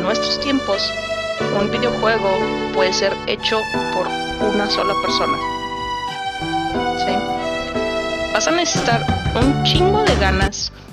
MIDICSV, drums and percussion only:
0, 0, Header, 1, 2, 480
1, 0, Start_track
1, 0, Tempo, 667408
1, 1011, Time_signature, 4, 2, 24, 8
1, 7534, End_track
2, 0, Start_track
2, 0, Title_t, "Drums"
2, 6293, Note_on_c, 9, 38, 52
2, 6365, Note_off_c, 9, 38, 0
2, 6413, Note_on_c, 9, 48, 45
2, 6485, Note_off_c, 9, 48, 0
2, 6533, Note_on_c, 9, 45, 74
2, 6605, Note_off_c, 9, 45, 0
2, 6654, Note_on_c, 9, 43, 76
2, 6726, Note_off_c, 9, 43, 0
2, 6772, Note_on_c, 9, 42, 82
2, 6773, Note_on_c, 9, 36, 73
2, 6844, Note_off_c, 9, 42, 0
2, 6845, Note_off_c, 9, 36, 0
2, 7011, Note_on_c, 9, 36, 73
2, 7015, Note_on_c, 9, 42, 58
2, 7083, Note_off_c, 9, 36, 0
2, 7087, Note_off_c, 9, 42, 0
2, 7246, Note_on_c, 9, 39, 74
2, 7251, Note_on_c, 9, 38, 98
2, 7252, Note_on_c, 9, 42, 63
2, 7318, Note_off_c, 9, 39, 0
2, 7323, Note_off_c, 9, 38, 0
2, 7324, Note_off_c, 9, 42, 0
2, 7488, Note_on_c, 9, 42, 67
2, 7492, Note_on_c, 9, 36, 76
2, 7534, Note_off_c, 9, 36, 0
2, 7534, Note_off_c, 9, 42, 0
2, 7534, End_track
0, 0, End_of_file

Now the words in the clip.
nuestros tiempos un videojuego puede ser hecho por una sola persona. ¿Sí? Vas a necesitar un chingo de ganas,